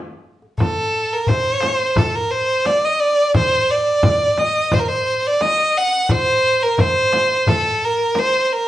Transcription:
0.42 darbuka ka
0.58 A4, darbuka dum, frame drum
1.13 A#4
1.27 C5, darbuka dum, frame drum
1.61 darbuka tek, frame drum
1.96 A4, darbuka dum, frame drum
2.15 A#4
2.31 C5
2.65 D5, darbuka tek, frame drum
2.83 D#5, darbuka ka
3.00 D5
3.34 C5, frame drum, darbuka dum
3.71 D5
4.03 frame drum, darbuka dum
4.38 D#5, frame drum
4.72 C5, frame drum, darbuka dum
4.79 A#4
4.88 C5
5.27 D5
5.41 D#5, darbuka tek, frame drum
5.58 darbuka ka
5.78 F#5
6.09 C5, frame drum, darbuka dum
6.63 A#4
6.78 C5, darbuka dum, frame drum
7.13 darbuka tek, frame drum
7.47 A4, darbuka dum, frame drum
7.85 A#4
8.15 C5, darbuka tek, frame drum
8.33 darbuka ka
8.44 C5
8.53 A#4

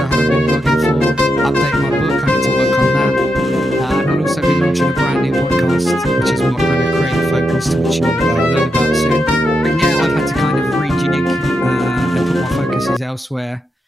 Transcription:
0.11 D#2 C5, concert bass drum, snare, crash
0.29 A3 C4 F4 C#5
0.47 A3 C4 F4 C5, snare
0.64 D#2 A#4, concert bass drum, snare
0.82 A3 C4 F4 A4
1.00 A3 C4 F4 C5, snare
1.18 C#2 C5, concert bass drum, snare
1.36 A#3 C#4 F4 A#4, snare
1.55 A#3 C#4 F4 C5, snare
1.72 C#2 A#4, concert bass drum, snare
1.90 A#3 C#4 F4 G#4
2.09 A#3 C#4 F4 A#4, snare
2.26 C2 C5, concert bass drum, snare
2.45 G#3 C4 F4
2.63 G#3 C4 F4, snare
2.80 C2 G3, concert bass drum, snare
2.98 G#3 C4 F4
3.16 G3 G#3 C4 F4, snare
3.34 C2 F3, concert bass drum, snare
3.52 E3 G3 C4 E4
3.70 G3 C4 E4 C5
3.88 G1 G3 C#5, concert bass drum, snare
4.05 F3 G3 C4 E4 D#5
4.24 E3 G3 C4 E4 C#5
4.42 F2 C5, concert bass drum, snare, crash
4.60 G#3 C4 F4 C#5
4.78 G#3 C4 F4 C5, snare
4.96 C2 A#4, concert bass drum, snare
5.14 G#3 C4 F4 G#4
5.32 G#3 C4 F4 C5, snare
5.50 F2 C5, concert bass drum, snare
5.68 G#3 C4 F4 A#4, snare
5.85 G#3 C4 F4 G#4, snare
6.04 C2 C5, concert bass drum, snare
6.21 G#3 C4 F4 A#4
6.39 G#3 C4 F4 G#4, snare
6.58 E2 G4, concert bass drum, snare
6.76 G3 C4 G4
6.94 G3 C4 G4, snare
7.12 E2, concert bass drum, snare
7.30 G3 C4 G4
7.48 G3 C4 G4, snare
7.65 E2, concert bass drum, snare
7.84 G3 C4 G4, snare
8.01 G3 C4 G4 A#4, snare
8.19 E2 C5, concert bass drum, snare
8.37 G3 C4 G4 E5
8.55 G3 C4 G4 C#5, snare
8.73 D#2 C5, concert bass drum, snare, crash
8.91 F3 A3 F4 C#5
9.09 F3 A3 F4 C5, snare
9.27 D#2 A#4, concert bass drum, snare
9.45 F3 A3 F4 A4
9.63 F3 A3 F4 C5, snare
9.81 C#2 C5, concert bass drum, snare
9.99 F3 A#3 F4 A#4, snare
10.17 F3 A#3 F4, snare
10.35 C2 G4, concert bass drum, snare
10.52 G3 C4 E4 G#4
10.71 G3 C4 E4 G4, snare
10.88 F2 F4, concert bass drum, snare
11.06 G#3 C4 F4
11.24 G#3 C4 F4, snare
11.42 C2, concert bass drum, snare
11.61 G#3 C4 F4
11.78 G#3 C4 F4, snare
11.97 F2, concert bass drum, snare
12.14 G#3 C4 F4
12.33 G#3 C4 F4 C5
12.50 C2 C#5, concert bass drum, snare
12.69 G#3 C4 F4 D#5
12.86 G#3 C4 F4 C#5

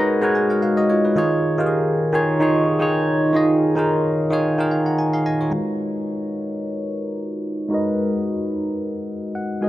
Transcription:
Already playing: G#3 D#4 F#4 A#4 B4 C#5 D#5
0.21 G#3 D#4 F#4 A#4 B4 C#5
0.35 B4 G#5
0.50 A#4 F#5
0.62 G#4 F5
0.77 F#4 D#5
0.90 F4 C#5
1.05 D#4 B4
1.15 D#3 D#4 F4 G#4 C#5
1.58 D#3 D#4 F4 G4 A#4
1.66 G#4
2.12 D#3 D#4 F4 G#4 C#5
2.39 D#3 D#4 F4 G#4 C#5
2.79 D#3 D#4 F4 G#4 C#5
3.34 D#3 D#4 F4 G#4 D#5
3.76 D#3 D#4 F4 G#4 A#4
4.30 D#3 D#4 F4 G#4 C#5
4.58 D#3 D#4 F4 G#4 A#4
4.71 F5
4.86 F#5
4.99 G#5
5.13 G#4 F5
5.26 D#5 G#5
5.41 F4 C#5
5.50 G#3 D#4 F#4 A#4
5.55 B4 C#5
7.69 G#3 D#4 F#4 A#4
7.73 B4 D#5
9.35 F#5
9.61 G#3 D#4 F#4 A#4 B4 D#5 G#5

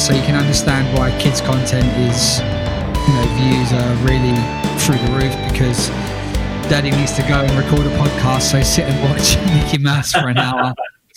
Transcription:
Already playing: D3 A3 D4 F#4 A4 D5 E5
0.11 D2 D3 F#3 A3, snare, ride, cowbell
0.16 D4
0.39 A2 D3 F#3 A3 F#4 D5, ride
0.44 D4
0.54 muted overdriven electric guitar stroke, kick
0.67 G1 G2 D3 G3 B3 D4 G4 B4 D5, kick, ride, cowbell
0.71 D4
0.83 muted overdriven electric guitar stroke
0.96 G1 G3 B3 D4 G4, kick, ride
1.10 G3 B3 D4 G4 B4 E5
1.24 B1 G2 D3 G3 B3 D4 G4 D5, snare, ride, cowbell
1.52 G1 D3 G3 B3 D4 G4, ride
1.68 muted overdriven electric guitar stroke
1.79 G2 D3 G3 B3 G4 E5, kick, snare, cowbell
1.83 D4
1.96 G3 B3 D4
2.09 D2 D3 G3 B3 D4 G4 B4 D5, high tom
2.13 D4
2.23 G3 B3 D4, muted overdriven electric guitar stroke
2.38 G1 G2 D3 G3 B3 D4 G4 D5, mid tom, cowbell
2.52 mid tom
2.66 G1 D3 G3 B3 D4 G4, floor tom
2.81 muted overdriven electric guitar stroke, floor tom
2.93 D2 D3 F#3 A3 D4 F#4 A4 D5 B5, kick, ride, cowbell, crash
3.11 muted overdriven electric guitar stroke
3.23 D2 A3 D4 F#4 A5, kick, ride
3.37 F#3 A3 D4 F#4 A4 E5
3.50 C2 D3 F#3 A3 D4 F#4, snare, ride, cowbell
3.79 D2 D3 F#3 A3 D4 F#4, ride
3.94 muted overdriven electric guitar stroke, snare
4.07 D2 D3 F#3 A3 D4 F#4 A5, kick, ride, cowbell
4.22 F#3 A3 D4
4.34 D2 D3 F#3 A3 D4 F#4 A4 C5, ride
4.39 D4
4.50 F#3 A3 D4, muted overdriven electric guitar stroke
4.64 D2 D3 F#3 A3 D4 F#4, snare, ride, cowbell
4.92 A2 D3 F#3 A3 D4 F#4 G5, ride
5.07 muted overdriven electric guitar stroke, kick
5.20 G1 G2 D3 G3 B3 D4 G4 B4 D5, kick, ride, cowbell
5.35 muted overdriven electric guitar stroke
5.49 G1 G3 B3 D4 G4, kick, ride
5.63 G3 B3 D4 G4 B4 D5
5.78 B1 G2 D3 G3 B3 D4 G4, snare, ride, cowbell
6.06 G1 D3 G3 B3 D4 G4, ride
6.20 muted overdriven electric guitar stroke
6.34 G2 D3 G3 B3 D4 G4, kick, ride, cowbell
6.50 G3 B3 D4
6.63 D2 D3 G3 B3 D4 G4 B4 D5, ride
6.76 G3 B3 D4, muted overdriven electric guitar stroke
6.91 G1 G2 D3 G3 B3 D4 G4 E5, snare, ride, cowbell
7.20 G1 D3 G3 B3 D4 G4, ride
7.33 muted overdriven electric guitar stroke, kick
7.48 D2 D3 F#3 A3 D4 F#4 A4 D5, kick, ride, cowbell
7.62 muted overdriven electric guitar stroke
7.76 D2 A3 D4 F#4 D5, kick, ride
7.91 F#3 A3 D4 F#4 A4 E5
8.04 C2 D3 F#3 A3 D4 F#4, snare, ride, cowbell
8.34 D2 D3 F#3 A3 D4 F#4 E5, ride
8.48 muted overdriven electric guitar stroke
8.62 D2 D3 F#3 A3 D4 F#4, kick, ride, cowbell
8.76 F#3 A3 D4
8.90 D2 D3 F#3 A3 D4 F#4 A4 D5, ride
9.03 F#3 A3 D4 D5, muted overdriven electric guitar stroke
9.19 D2 D3 F#3 A3 D4 F#4, snare, ride, cowbell
9.46 F#1 D3 F#3 A3 D4 F#4 F#5, ride
9.61 muted overdriven electric guitar stroke, kick

